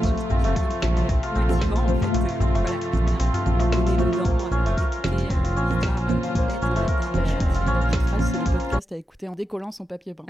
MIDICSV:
0, 0, Header, 1, 7, 480
1, 0, Start_track
1, 0, Key_signature, -5, "minor"
1, 0, Tempo, 526316
1, 34, Time_signature, 4, 2, 24, 8
1, 8025, End_track
2, 0, Start_track
2, 0, Title_t, "Synth stab"
2, 0, Program_c, 0, 62
2, 0, Control_c, 0, 64, 127
2, 0, Note_on_c, 0, 57, 96
2, 0, Note_on_c, 0, 65, 91
2, 0, Note_on_c, 0, 72, 102
2, 14, Note_off_c, 0, 57, 0
2, 14, Note_on_c, 0, 57, 107
2, 31, Note_off_c, 0, 65, 0
2, 31, Note_on_c, 0, 65, 93
2, 50, Note_off_c, 0, 72, 0
2, 50, Note_on_c, 0, 72, 116
2, 1328, Note_off_c, 0, 57, 0
2, 1336, Note_off_c, 0, 65, 0
2, 1346, Note_off_c, 0, 72, 0
2, 1355, Note_on_c, 0, 57, 93
2, 1366, Note_on_c, 0, 65, 90
2, 1376, Note_on_c, 0, 72, 106
2, 1443, Note_off_c, 0, 57, 0
2, 1448, Note_off_c, 0, 65, 0
2, 1453, Note_off_c, 0, 72, 0
2, 1466, Note_on_c, 0, 57, 108
2, 1475, Note_on_c, 0, 65, 95
2, 1484, Note_on_c, 0, 72, 109
2, 1684, Note_off_c, 0, 57, 0
2, 1688, Note_off_c, 0, 65, 0
2, 1692, Note_off_c, 0, 72, 0
2, 1706, Note_on_c, 0, 57, 94
2, 1714, Note_on_c, 0, 65, 85
2, 1724, Note_on_c, 0, 72, 108
2, 1923, Note_off_c, 0, 57, 0
2, 1927, Note_off_c, 0, 65, 0
2, 1932, Note_off_c, 0, 72, 0
2, 1934, Note_on_c, 0, 57, 105
2, 1952, Note_on_c, 0, 65, 98
2, 1970, Note_on_c, 0, 72, 108
2, 3248, Note_off_c, 0, 57, 0
2, 3257, Note_off_c, 0, 65, 0
2, 3266, Note_off_c, 0, 72, 0
2, 3275, Note_on_c, 0, 57, 94
2, 3284, Note_on_c, 0, 65, 86
2, 3292, Note_on_c, 0, 72, 108
2, 3363, Note_off_c, 0, 57, 0
2, 3367, Note_off_c, 0, 65, 0
2, 3371, Note_off_c, 0, 72, 0
2, 3386, Note_on_c, 0, 57, 98
2, 3395, Note_on_c, 0, 65, 87
2, 3406, Note_on_c, 0, 72, 105
2, 3603, Note_off_c, 0, 57, 0
2, 3608, Note_off_c, 0, 65, 0
2, 3613, Note_off_c, 0, 72, 0
2, 3626, Note_on_c, 0, 57, 95
2, 3635, Note_on_c, 0, 65, 92
2, 3645, Note_on_c, 0, 72, 109
2, 3843, Note_off_c, 0, 57, 0
2, 3848, Note_off_c, 0, 65, 0
2, 3853, Note_off_c, 0, 72, 0
2, 3884, Control_c, 0, 64, 0
2, 3894, Note_on_c, 0, 72, 112
2, 4063, Control_c, 0, 64, 127
2, 5188, Note_off_c, 0, 72, 0
2, 5547, Note_on_c, 0, 58, 91
2, 5557, Note_on_c, 0, 61, 76
2, 5566, Note_on_c, 0, 72, 104
2, 5764, Note_off_c, 0, 58, 0
2, 5769, Note_off_c, 0, 61, 0
2, 5773, Note_off_c, 0, 72, 0
2, 5818, Note_on_c, 0, 72, 113
2, 7110, Note_off_c, 0, 72, 0
2, 7470, Note_on_c, 0, 58, 87
2, 7479, Note_on_c, 0, 61, 80
2, 7486, Note_on_c, 0, 72, 96
2, 7685, Note_off_c, 0, 58, 0
2, 7690, Note_off_c, 0, 61, 0
2, 7693, Note_off_c, 0, 72, 0
2, 7734, Note_on_c, 0, 72, 112
2, 8025, Note_off_c, 0, 72, 0
2, 8025, End_track
3, 0, Start_track
3, 0, Title_t, "Santur"
3, 0, Program_c, 1, 15
3, 0, Note_on_c, 1, 53, 77
3, 0, Note_on_c, 1, 60, 108
3, 0, Note_on_c, 1, 65, 81
3, 0, Note_on_c, 1, 69, 79
3, 35, Note_on_c, 1, 57, 83
3, 273, Note_off_c, 1, 60, 0
3, 276, Note_on_c, 1, 60, 104
3, 401, Note_off_c, 1, 57, 0
3, 404, Note_on_c, 1, 57, 107
3, 511, Note_off_c, 1, 69, 0
3, 515, Note_on_c, 1, 69, 94
3, 990, Note_off_c, 1, 60, 0
3, 994, Note_on_c, 1, 60, 99
3, 1119, Note_off_c, 1, 65, 0
3, 1123, Note_on_c, 1, 65, 83
3, 1231, Note_off_c, 1, 60, 0
3, 1235, Note_on_c, 1, 60, 100
3, 1362, Note_off_c, 1, 69, 0
3, 1366, Note_on_c, 1, 69, 82
3, 1837, Note_off_c, 1, 53, 0
3, 1848, Note_on_c, 1, 53, 75
3, 1951, Note_off_c, 1, 57, 0
3, 1954, Note_on_c, 1, 57, 82
3, 2190, Note_off_c, 1, 60, 0
3, 2194, Note_on_c, 1, 60, 101
3, 2320, Note_off_c, 1, 57, 0
3, 2324, Note_on_c, 1, 57, 100
3, 2434, Note_off_c, 1, 69, 0
3, 2438, Note_on_c, 1, 69, 98
3, 2909, Note_off_c, 1, 60, 0
3, 2913, Note_on_c, 1, 60, 101
3, 3042, Note_off_c, 1, 65, 0
3, 3045, Note_on_c, 1, 65, 78
3, 3145, Note_off_c, 1, 53, 0
3, 3156, Note_on_c, 1, 53, 77
3, 3284, Note_off_c, 1, 57, 0
3, 3287, Note_on_c, 1, 57, 75
3, 3523, Note_off_c, 1, 69, 0
3, 3527, Note_on_c, 1, 69, 74
3, 3633, Note_off_c, 1, 57, 0
3, 3637, Note_on_c, 1, 57, 99
3, 3764, Note_off_c, 1, 57, 0
3, 3768, Note_on_c, 1, 57, 79
3, 3878, Note_on_c, 1, 58, 79
3, 3919, Note_off_c, 1, 53, 0
3, 3933, Note_off_c, 1, 57, 0
3, 3933, Note_off_c, 1, 69, 0
3, 4118, Note_on_c, 1, 61, 100
3, 4173, Note_off_c, 1, 60, 0
3, 4246, Note_on_c, 1, 57, 104
3, 4301, Note_off_c, 1, 58, 0
3, 4353, Note_on_c, 1, 70, 90
3, 4408, Note_off_c, 1, 57, 0
3, 4834, Note_on_c, 1, 60, 103
3, 4888, Note_off_c, 1, 61, 0
3, 4959, Note_off_c, 1, 65, 0
3, 4963, Note_on_c, 1, 65, 75
3, 5074, Note_on_c, 1, 61, 101
3, 5128, Note_off_c, 1, 60, 0
3, 5200, Note_off_c, 1, 70, 0
3, 5203, Note_on_c, 1, 70, 80
3, 5686, Note_on_c, 1, 53, 79
3, 5795, Note_on_c, 1, 58, 82
3, 6034, Note_off_c, 1, 61, 0
3, 6038, Note_on_c, 1, 61, 100
3, 6165, Note_on_c, 1, 57, 104
3, 6219, Note_off_c, 1, 58, 0
3, 6219, Note_off_c, 1, 70, 0
3, 6277, Note_on_c, 1, 70, 94
3, 6332, Note_off_c, 1, 57, 0
3, 6757, Note_on_c, 1, 60, 104
3, 6811, Note_off_c, 1, 61, 0
3, 6885, Note_off_c, 1, 65, 0
3, 6889, Note_on_c, 1, 65, 82
3, 6996, Note_on_c, 1, 61, 108
3, 7051, Note_off_c, 1, 60, 0
3, 7121, Note_off_c, 1, 70, 0
3, 7124, Note_on_c, 1, 70, 82
3, 7595, Note_off_c, 1, 53, 0
3, 7606, Note_on_c, 1, 53, 77
3, 7711, Note_on_c, 1, 58, 85
3, 7949, Note_off_c, 1, 61, 0
3, 7952, Note_on_c, 1, 61, 102
3, 8025, Note_off_c, 1, 53, 0
3, 8025, Note_off_c, 1, 58, 0
3, 8025, Note_off_c, 1, 61, 0
3, 8025, Note_off_c, 1, 65, 0
3, 8025, Note_off_c, 1, 70, 0
3, 8025, End_track
4, 0, Start_track
4, 0, Title_t, "String section"
4, 0, Program_c, 2, 48
4, 0, Note_on_c, 2, 48, 83
4, 0, Note_on_c, 2, 53, 74
4, 0, Note_on_c, 2, 57, 75
4, 0, Note_on_c, 2, 65, 91
4, 3836, Note_off_c, 2, 53, 0
4, 3836, Note_off_c, 2, 57, 0
4, 3837, Note_off_c, 2, 65, 0
4, 3838, Note_off_c, 2, 48, 0
4, 3869, Note_on_c, 2, 65, 85
4, 3871, Note_on_c, 2, 72, 73
4, 3873, Note_on_c, 2, 49, 79
4, 8025, Note_off_c, 2, 49, 0
4, 8025, Note_off_c, 2, 65, 0
4, 8025, Note_off_c, 2, 72, 0
4, 8025, End_track
5, 0, Start_track
5, 0, Title_t, "Analog synth bass"
5, 0, Program_c, 3, 38
5, 31, Note_on_c, 3, 34, 103
5, 130, Note_off_c, 3, 34, 0
5, 275, Note_on_c, 3, 34, 94
5, 405, Note_on_c, 3, 29, 92
5, 418, Note_off_c, 3, 34, 0
5, 487, Note_off_c, 3, 29, 0
5, 754, Note_on_c, 3, 34, 86
5, 940, Note_off_c, 3, 34, 0
5, 993, Note_on_c, 3, 34, 87
5, 1091, Note_off_c, 3, 34, 0
5, 1236, Note_on_c, 3, 34, 78
5, 1793, Note_off_c, 3, 34, 0
5, 1954, Note_on_c, 3, 34, 103
5, 2051, Note_off_c, 3, 34, 0
5, 2191, Note_on_c, 3, 34, 93
5, 2324, Note_on_c, 3, 29, 88
5, 2338, Note_off_c, 3, 34, 0
5, 2407, Note_off_c, 3, 29, 0
5, 2676, Note_on_c, 3, 34, 82
5, 2860, Note_off_c, 3, 34, 0
5, 2916, Note_on_c, 3, 34, 91
5, 3013, Note_off_c, 3, 34, 0
5, 3156, Note_on_c, 3, 34, 80
5, 3713, Note_off_c, 3, 34, 0
5, 3873, Note_on_c, 3, 34, 97
5, 3971, Note_off_c, 3, 34, 0
5, 4114, Note_on_c, 3, 34, 92
5, 4248, Note_on_c, 3, 29, 89
5, 4262, Note_off_c, 3, 34, 0
5, 4329, Note_off_c, 3, 29, 0
5, 4599, Note_on_c, 3, 29, 83
5, 4782, Note_off_c, 3, 29, 0
5, 4834, Note_on_c, 3, 29, 89
5, 5075, Note_on_c, 3, 34, 78
5, 5089, Note_off_c, 3, 29, 0
5, 5633, Note_off_c, 3, 34, 0
5, 5792, Note_on_c, 3, 34, 98
5, 5891, Note_off_c, 3, 34, 0
5, 6037, Note_on_c, 3, 34, 88
5, 6166, Note_on_c, 3, 29, 94
5, 6180, Note_off_c, 3, 34, 0
5, 6247, Note_off_c, 3, 29, 0
5, 6516, Note_on_c, 3, 29, 84
5, 6700, Note_off_c, 3, 29, 0
5, 6753, Note_on_c, 3, 29, 90
5, 6995, Note_on_c, 3, 34, 76
5, 7009, Note_off_c, 3, 29, 0
5, 7553, Note_off_c, 3, 34, 0
5, 7715, Note_on_c, 3, 34, 100
5, 7812, Note_off_c, 3, 34, 0
5, 7953, Note_on_c, 3, 34, 95
5, 8025, Note_off_c, 3, 34, 0
5, 8025, End_track
6, 0, Start_track
6, 0, Title_t, "Darbuka"
6, 35, Note_on_c, 9, 62, 61
6, 126, Note_off_c, 9, 62, 0
6, 275, Note_on_c, 9, 64, 81
6, 367, Note_off_c, 9, 64, 0
6, 753, Note_on_c, 9, 62, 53
6, 844, Note_off_c, 9, 62, 0
6, 885, Note_on_c, 9, 62, 72
6, 976, Note_off_c, 9, 62, 0
6, 995, Note_on_c, 9, 63, 64
6, 1086, Note_off_c, 9, 63, 0
6, 1123, Note_on_c, 9, 63, 58
6, 1214, Note_off_c, 9, 63, 0
6, 1840, Note_on_c, 9, 64, 88
6, 1849, Note_on_c, 9, 63, 66
6, 1931, Note_off_c, 9, 64, 0
6, 1940, Note_off_c, 9, 63, 0
6, 1957, Note_on_c, 9, 62, 67
6, 2049, Note_off_c, 9, 62, 0
6, 2191, Note_on_c, 9, 64, 95
6, 2282, Note_off_c, 9, 64, 0
6, 2326, Note_on_c, 9, 63, 60
6, 2417, Note_off_c, 9, 63, 0
6, 2669, Note_on_c, 9, 62, 57
6, 2760, Note_off_c, 9, 62, 0
6, 2797, Note_on_c, 9, 62, 65
6, 2803, Note_on_c, 9, 63, 60
6, 2888, Note_off_c, 9, 62, 0
6, 2895, Note_off_c, 9, 63, 0
6, 3043, Note_on_c, 9, 64, 75
6, 3135, Note_off_c, 9, 64, 0
6, 3152, Note_on_c, 9, 62, 35
6, 3244, Note_off_c, 9, 62, 0
6, 3279, Note_on_c, 9, 63, 70
6, 3370, Note_off_c, 9, 63, 0
6, 3523, Note_on_c, 9, 63, 35
6, 3614, Note_off_c, 9, 63, 0
6, 3632, Note_on_c, 9, 62, 66
6, 3723, Note_off_c, 9, 62, 0
6, 3763, Note_on_c, 9, 63, 71
6, 3855, Note_off_c, 9, 63, 0
6, 8025, End_track
7, 0, Start_track
7, 0, Title_t, "Drums"
7, 31, Note_on_c, 9, 46, 70
7, 32, Note_on_c, 9, 36, 101
7, 35, Note_on_c, 9, 69, 42
7, 123, Note_off_c, 9, 46, 0
7, 124, Note_off_c, 9, 36, 0
7, 126, Note_off_c, 9, 69, 0
7, 160, Note_on_c, 9, 46, 45
7, 251, Note_off_c, 9, 46, 0
7, 275, Note_on_c, 9, 69, 74
7, 366, Note_off_c, 9, 69, 0
7, 403, Note_on_c, 9, 46, 33
7, 406, Note_on_c, 9, 69, 33
7, 494, Note_off_c, 9, 46, 0
7, 497, Note_off_c, 9, 69, 0
7, 512, Note_on_c, 9, 36, 98
7, 512, Note_on_c, 9, 46, 70
7, 516, Note_on_c, 9, 69, 40
7, 604, Note_off_c, 9, 36, 0
7, 604, Note_off_c, 9, 46, 0
7, 607, Note_off_c, 9, 69, 0
7, 643, Note_on_c, 9, 46, 44
7, 734, Note_off_c, 9, 46, 0
7, 751, Note_on_c, 9, 38, 85
7, 751, Note_on_c, 9, 64, 96
7, 754, Note_on_c, 9, 69, 79
7, 842, Note_off_c, 9, 38, 0
7, 842, Note_off_c, 9, 64, 0
7, 845, Note_off_c, 9, 69, 0
7, 882, Note_on_c, 9, 46, 33
7, 886, Note_on_c, 9, 69, 32
7, 974, Note_off_c, 9, 46, 0
7, 977, Note_off_c, 9, 69, 0
7, 993, Note_on_c, 9, 36, 102
7, 995, Note_on_c, 9, 46, 72
7, 998, Note_on_c, 9, 69, 47
7, 1084, Note_off_c, 9, 36, 0
7, 1086, Note_off_c, 9, 46, 0
7, 1089, Note_off_c, 9, 69, 0
7, 1122, Note_on_c, 9, 46, 45
7, 1214, Note_off_c, 9, 46, 0
7, 1236, Note_on_c, 9, 69, 76
7, 1328, Note_off_c, 9, 69, 0
7, 1363, Note_on_c, 9, 64, 87
7, 1366, Note_on_c, 9, 69, 34
7, 1454, Note_off_c, 9, 64, 0
7, 1457, Note_off_c, 9, 69, 0
7, 1472, Note_on_c, 9, 36, 108
7, 1473, Note_on_c, 9, 38, 79
7, 1473, Note_on_c, 9, 46, 66
7, 1476, Note_on_c, 9, 69, 42
7, 1563, Note_off_c, 9, 36, 0
7, 1564, Note_off_c, 9, 38, 0
7, 1564, Note_off_c, 9, 46, 0
7, 1567, Note_off_c, 9, 69, 0
7, 1603, Note_on_c, 9, 46, 48
7, 1694, Note_off_c, 9, 46, 0
7, 1715, Note_on_c, 9, 64, 88
7, 1718, Note_on_c, 9, 69, 78
7, 1806, Note_off_c, 9, 64, 0
7, 1809, Note_off_c, 9, 69, 0
7, 1844, Note_on_c, 9, 46, 31
7, 1848, Note_on_c, 9, 69, 34
7, 1936, Note_off_c, 9, 46, 0
7, 1939, Note_off_c, 9, 69, 0
7, 1956, Note_on_c, 9, 46, 70
7, 1959, Note_on_c, 9, 69, 45
7, 2047, Note_off_c, 9, 46, 0
7, 2050, Note_off_c, 9, 69, 0
7, 2086, Note_on_c, 9, 46, 48
7, 2089, Note_on_c, 9, 69, 31
7, 2177, Note_off_c, 9, 46, 0
7, 2180, Note_off_c, 9, 69, 0
7, 2199, Note_on_c, 9, 69, 79
7, 2290, Note_off_c, 9, 69, 0
7, 2329, Note_on_c, 9, 46, 34
7, 2332, Note_on_c, 9, 69, 31
7, 2420, Note_off_c, 9, 46, 0
7, 2423, Note_off_c, 9, 69, 0
7, 2436, Note_on_c, 9, 46, 66
7, 2440, Note_on_c, 9, 69, 45
7, 2528, Note_off_c, 9, 46, 0
7, 2531, Note_off_c, 9, 69, 0
7, 2567, Note_on_c, 9, 46, 47
7, 2570, Note_on_c, 9, 69, 30
7, 2658, Note_off_c, 9, 46, 0
7, 2661, Note_off_c, 9, 69, 0
7, 2676, Note_on_c, 9, 64, 84
7, 2680, Note_on_c, 9, 69, 83
7, 2768, Note_off_c, 9, 64, 0
7, 2771, Note_off_c, 9, 69, 0
7, 2805, Note_on_c, 9, 46, 34
7, 2809, Note_on_c, 9, 69, 31
7, 2897, Note_off_c, 9, 46, 0
7, 2900, Note_off_c, 9, 69, 0
7, 2916, Note_on_c, 9, 46, 71
7, 2920, Note_on_c, 9, 69, 44
7, 3008, Note_off_c, 9, 46, 0
7, 3011, Note_off_c, 9, 69, 0
7, 3049, Note_on_c, 9, 46, 49
7, 3052, Note_on_c, 9, 69, 31
7, 3140, Note_off_c, 9, 46, 0
7, 3143, Note_off_c, 9, 69, 0
7, 3156, Note_on_c, 9, 64, 85
7, 3160, Note_on_c, 9, 69, 76
7, 3248, Note_off_c, 9, 64, 0
7, 3251, Note_off_c, 9, 69, 0
7, 3285, Note_on_c, 9, 46, 34
7, 3288, Note_on_c, 9, 69, 33
7, 3376, Note_off_c, 9, 46, 0
7, 3380, Note_off_c, 9, 69, 0
7, 3397, Note_on_c, 9, 38, 78
7, 3397, Note_on_c, 9, 46, 70
7, 3400, Note_on_c, 9, 69, 45
7, 3488, Note_off_c, 9, 38, 0
7, 3488, Note_off_c, 9, 46, 0
7, 3491, Note_off_c, 9, 69, 0
7, 3526, Note_on_c, 9, 46, 44
7, 3617, Note_off_c, 9, 46, 0
7, 3637, Note_on_c, 9, 64, 86
7, 3641, Note_on_c, 9, 69, 78
7, 3729, Note_off_c, 9, 64, 0
7, 3732, Note_off_c, 9, 69, 0
7, 3768, Note_on_c, 9, 46, 34
7, 3772, Note_on_c, 9, 69, 34
7, 3860, Note_off_c, 9, 46, 0
7, 3863, Note_off_c, 9, 69, 0
7, 3872, Note_on_c, 9, 36, 101
7, 3877, Note_on_c, 9, 46, 73
7, 3881, Note_on_c, 9, 69, 43
7, 3964, Note_off_c, 9, 36, 0
7, 3969, Note_off_c, 9, 46, 0
7, 3972, Note_off_c, 9, 69, 0
7, 4007, Note_on_c, 9, 46, 48
7, 4099, Note_off_c, 9, 46, 0
7, 4121, Note_on_c, 9, 69, 73
7, 4212, Note_off_c, 9, 69, 0
7, 4251, Note_on_c, 9, 46, 33
7, 4254, Note_on_c, 9, 69, 33
7, 4342, Note_off_c, 9, 46, 0
7, 4345, Note_off_c, 9, 69, 0
7, 4353, Note_on_c, 9, 36, 101
7, 4357, Note_on_c, 9, 46, 66
7, 4361, Note_on_c, 9, 69, 43
7, 4444, Note_off_c, 9, 36, 0
7, 4449, Note_off_c, 9, 46, 0
7, 4452, Note_off_c, 9, 69, 0
7, 4489, Note_on_c, 9, 46, 45
7, 4580, Note_off_c, 9, 46, 0
7, 4597, Note_on_c, 9, 38, 88
7, 4597, Note_on_c, 9, 64, 83
7, 4600, Note_on_c, 9, 69, 86
7, 4688, Note_off_c, 9, 38, 0
7, 4688, Note_off_c, 9, 64, 0
7, 4691, Note_off_c, 9, 69, 0
7, 4727, Note_on_c, 9, 46, 33
7, 4730, Note_on_c, 9, 69, 35
7, 4818, Note_off_c, 9, 46, 0
7, 4821, Note_off_c, 9, 69, 0
7, 4833, Note_on_c, 9, 36, 111
7, 4837, Note_on_c, 9, 46, 70
7, 4840, Note_on_c, 9, 69, 44
7, 4924, Note_off_c, 9, 36, 0
7, 4928, Note_off_c, 9, 46, 0
7, 4931, Note_off_c, 9, 69, 0
7, 4968, Note_on_c, 9, 46, 47
7, 5059, Note_off_c, 9, 46, 0
7, 5079, Note_on_c, 9, 69, 78
7, 5170, Note_off_c, 9, 69, 0
7, 5205, Note_on_c, 9, 64, 80
7, 5208, Note_on_c, 9, 69, 36
7, 5296, Note_off_c, 9, 64, 0
7, 5299, Note_off_c, 9, 69, 0
7, 5313, Note_on_c, 9, 36, 107
7, 5315, Note_on_c, 9, 38, 80
7, 5315, Note_on_c, 9, 46, 69
7, 5319, Note_on_c, 9, 69, 44
7, 5405, Note_off_c, 9, 36, 0
7, 5407, Note_off_c, 9, 38, 0
7, 5407, Note_off_c, 9, 46, 0
7, 5410, Note_off_c, 9, 69, 0
7, 5446, Note_on_c, 9, 46, 45
7, 5537, Note_off_c, 9, 46, 0
7, 5555, Note_on_c, 9, 64, 80
7, 5559, Note_on_c, 9, 69, 78
7, 5646, Note_off_c, 9, 64, 0
7, 5650, Note_off_c, 9, 69, 0
7, 5684, Note_on_c, 9, 46, 33
7, 5688, Note_on_c, 9, 69, 35
7, 5776, Note_off_c, 9, 46, 0
7, 5779, Note_off_c, 9, 69, 0
7, 5793, Note_on_c, 9, 36, 106
7, 5795, Note_on_c, 9, 46, 69
7, 5798, Note_on_c, 9, 69, 47
7, 5884, Note_off_c, 9, 36, 0
7, 5886, Note_off_c, 9, 46, 0
7, 5889, Note_off_c, 9, 69, 0
7, 5925, Note_on_c, 9, 46, 46
7, 6017, Note_off_c, 9, 46, 0
7, 6037, Note_on_c, 9, 69, 81
7, 6128, Note_off_c, 9, 69, 0
7, 6165, Note_on_c, 9, 46, 31
7, 6169, Note_on_c, 9, 69, 34
7, 6257, Note_off_c, 9, 46, 0
7, 6260, Note_off_c, 9, 69, 0
7, 6273, Note_on_c, 9, 36, 111
7, 6273, Note_on_c, 9, 46, 64
7, 6277, Note_on_c, 9, 69, 45
7, 6364, Note_off_c, 9, 46, 0
7, 6365, Note_off_c, 9, 36, 0
7, 6368, Note_off_c, 9, 69, 0
7, 6403, Note_on_c, 9, 46, 45
7, 6494, Note_off_c, 9, 46, 0
7, 6512, Note_on_c, 9, 64, 86
7, 6515, Note_on_c, 9, 69, 91
7, 6603, Note_off_c, 9, 64, 0
7, 6606, Note_off_c, 9, 69, 0
7, 6642, Note_on_c, 9, 46, 33
7, 6646, Note_on_c, 9, 69, 37
7, 6733, Note_off_c, 9, 46, 0
7, 6737, Note_off_c, 9, 69, 0
7, 6752, Note_on_c, 9, 46, 70
7, 6754, Note_on_c, 9, 36, 114
7, 6755, Note_on_c, 9, 69, 45
7, 6843, Note_off_c, 9, 46, 0
7, 6845, Note_off_c, 9, 36, 0
7, 6847, Note_off_c, 9, 69, 0
7, 6881, Note_on_c, 9, 46, 49
7, 6972, Note_off_c, 9, 46, 0
7, 6991, Note_on_c, 9, 64, 74
7, 6995, Note_on_c, 9, 69, 85
7, 7083, Note_off_c, 9, 64, 0
7, 7086, Note_off_c, 9, 69, 0
7, 7125, Note_on_c, 9, 69, 35
7, 7216, Note_off_c, 9, 69, 0
7, 7232, Note_on_c, 9, 38, 82
7, 7232, Note_on_c, 9, 46, 66
7, 7234, Note_on_c, 9, 36, 115
7, 7235, Note_on_c, 9, 69, 47
7, 7323, Note_off_c, 9, 38, 0
7, 7323, Note_off_c, 9, 46, 0
7, 7325, Note_off_c, 9, 36, 0
7, 7326, Note_off_c, 9, 69, 0
7, 7361, Note_on_c, 9, 46, 46
7, 7452, Note_off_c, 9, 46, 0
7, 7471, Note_on_c, 9, 64, 78
7, 7474, Note_on_c, 9, 69, 84
7, 7562, Note_off_c, 9, 64, 0
7, 7566, Note_off_c, 9, 69, 0
7, 7603, Note_on_c, 9, 46, 34
7, 7606, Note_on_c, 9, 69, 36
7, 7694, Note_off_c, 9, 46, 0
7, 7698, Note_off_c, 9, 69, 0
7, 7714, Note_on_c, 9, 36, 106
7, 7714, Note_on_c, 9, 46, 71
7, 7717, Note_on_c, 9, 69, 47
7, 7805, Note_off_c, 9, 36, 0
7, 7805, Note_off_c, 9, 46, 0
7, 7808, Note_off_c, 9, 69, 0
7, 7842, Note_on_c, 9, 46, 45
7, 7933, Note_off_c, 9, 46, 0
7, 7956, Note_on_c, 9, 69, 81
7, 8025, Note_off_c, 9, 69, 0
7, 8025, End_track
0, 0, End_of_file